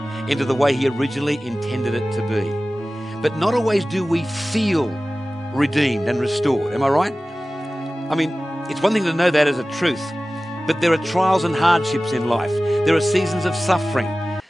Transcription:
Already playing: cello A2, viola D#4, violin C#5 F#5
0.26 viola E4, violin B4 F#5
0.68 violin A4
1.09 violin B4
1.49 cello G#2, viola G#4, violin C5 G#5
1.91 viola A4
2.34 viola G#4
2.77 cello A2, viola E4, violin C#5 G#5
3.23 viola D#4
3.68 viola C#4
4.14 cello G#2, viola C4, violin D#5 G#5
5.66 viola G#4, violin E5
6.13 violin D#5
6.59 violin F#5
7.05 cello C#3, viola F#4, violin E5 G#5
7.96 viola E4
8.38 viola D#4, violin C#5
9.23 viola E4
9.66 cello A2, viola C#4, violin A5
10.57 viola D#4
11.02 viola A4, violin C#5 E5
11.46 violin F#5
11.88 violin F#5
12.32 cello G#2, viola G#4, violin D#5 G#5
13.18 viola F#4
13.61 viola E4
14.06 viola D#4

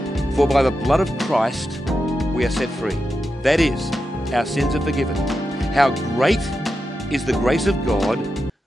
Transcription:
Already playing: tine electric piano D3 G3 C4 F4 G4, string section G4 C5 D5 A5
0.05 muted upright bass stroke, closed hi-hat
0.15 upright bass C2, kick, closed hi-hat
0.37 tine electric piano D3 G3 C4 F4, closed hi-hat
0.51 closed hi-hat
0.85 upright bass A#1, kick, closed hi-hat
1.07 upright bass A#2, closed hi-hat
1.20 snare, clap, closed hi-hat
1.54 upright bass E1, closed hi-hat
1.75 closed hi-hat
1.86 upright bass F1, tine electric piano C3 F3 A#3 D#4, string section F4 D#5 G#5, kick, closed hi-hat
2.08 closed hi-hat
2.20 kick, closed hi-hat
2.42 kick, snare, closed hi-hat
2.54 snare, clap, closed hi-hat
2.77 tine electric piano G4, muted upright bass stroke, closed hi-hat
2.90 upright bass G#1, tine electric piano G#4, closed hi-hat
3.10 tine electric piano F4, closed hi-hat
3.23 upright bass A#1, string section D4 A#4 C5 G#5, closed hi-hat
3.56 upright bass A#1, tine electric piano D3 G3 C4 F4, kick, closed hi-hat
3.79 closed hi-hat
3.92 tine electric piano F4, muted upright bass stroke, snare, clap, closed hi-hat
4.14 upright bass C2, tine electric piano G#4
4.27 tine electric piano G4, closed hi-hat
4.48 upright bass D2, tine electric piano F4, closed hi-hat
4.59 upright bass D#2, tine electric piano D3 G3 C4, string section F4 D5 F5 G5, kick, closed hi-hat
4.63 tine electric piano F4
4.81 closed hi-hat
4.93 closed hi-hat
5.15 tine electric piano G3 C4 D4, kick, snare, closed hi-hat
5.25 tine electric piano D#4, closed hi-hat
5.30 snare, clap
5.51 muted upright bass stroke, closed hi-hat
5.61 upright bass F2, kick, closed hi-hat
5.83 tine electric piano D3 G3 C4 F4, closed hi-hat
5.96 closed hi-hat
6.31 upright bass D#2, kick, closed hi-hat
6.52 upright bass D#3, closed hi-hat
6.65 snare, clap, closed hi-hat
7.00 upright bass G#1, closed hi-hat
7.20 closed hi-hat
7.31 upright bass A1, tine electric piano D3 G3 C4 F4, string section G4 C5 A5, kick, closed hi-hat
7.54 closed hi-hat
7.66 kick, closed hi-hat
7.87 tine electric piano D3 G3 B3 G4, kick, snare, closed hi-hat
7.96 tine electric piano C4
8.00 snare, clap, closed hi-hat
8.24 muted upright bass stroke, closed hi-hat
8.36 upright bass C2, closed hi-hat

